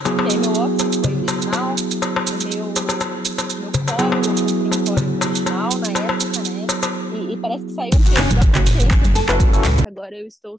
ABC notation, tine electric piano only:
X:1
M:4/4
L:1/16
Q:"Swing 16ths" 1/4=122
K:Emix
V:1 name="Tine electric piano"
[F,B,EFG]16- | [F,B,EFG]16 | [F,B,EFG]16- | [F,B,EFG]16 |
z8 z3 [CEFA]2 [CEFA] z2 |]